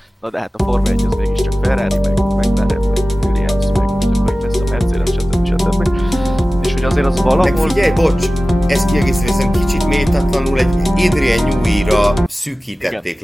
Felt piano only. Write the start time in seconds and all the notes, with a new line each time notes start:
0.60 G3
0.86 A#3
1.12 A#4
1.39 G4
1.65 G3
1.91 D5
2.18 G3
2.44 A#3
2.71 A#4
2.97 G4
3.23 G3
3.49 D5
3.76 G3
4.02 A#3
4.28 A#4
4.55 G4
4.81 F3
5.07 G4
5.33 F3
5.60 G3
5.86 F4
6.13 C4
6.39 F3
6.65 G4
6.91 F3
7.17 G3
7.43 F4
7.70 C4
7.96 F3
8.23 G4
8.49 F3
8.75 G3
9.02 F3
9.28 G3
9.54 F4
9.80 D#4
10.06 F3
10.33 G4
10.59 F3
10.86 G3
11.12 F4
11.39 D#4
11.65 F3
11.91 G4
12.17 F3